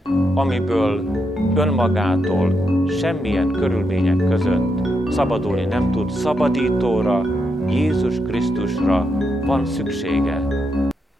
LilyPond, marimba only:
\new Staff \with { instrumentName = "Marimba" } { \time 5/4 \key fis \minor \tempo 4 = 138 cis'4 fis'8 cis'4 a'8 a4 fis'8 cis'8 | a'4 cis'8 a'4 cis'8 fis'4 cis'8 a'8 | b4 fis'8 d'4 b'8 b4 fis'8 b8 | fis'4 b8 fis'4 b8 fis'4 b8 gis'8 |
cis'4 gis'8 cis'4 gis'8 cis'4 gis'8 cis'8 | }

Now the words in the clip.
amiből önmagától semmilyen körülmények között szabadulni nem tud, szabadítóra, Jézus Krisztusra van szüksége.